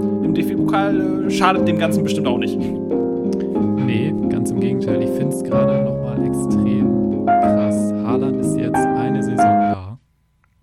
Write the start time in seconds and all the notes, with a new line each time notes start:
Already playing: G#2 G3 G#4
0.23 C4 D#4
0.57 D#3
0.90 C4 D#4
1.24 G3
1.56 G#2 C5
1.92 G3
2.25 C4 F4
2.58 F3
2.91 C4 F4 A#4
3.24 G3
3.55 G#2 G#4
3.89 F3
4.23 C4 F4
4.56 G3
4.88 C4 F4 C5
5.21 F3
5.51 C#2 C#5
5.85 G#3
6.17 C4 F4
6.49 G#2
6.81 C4 F4
7.13 G#3
7.27 F5
7.43 G#2 D#5
7.76 G#3
8.09 C4 G4
8.42 D#3
8.74 C4 G4 G5
9.07 G#3
9.38 G#2 F5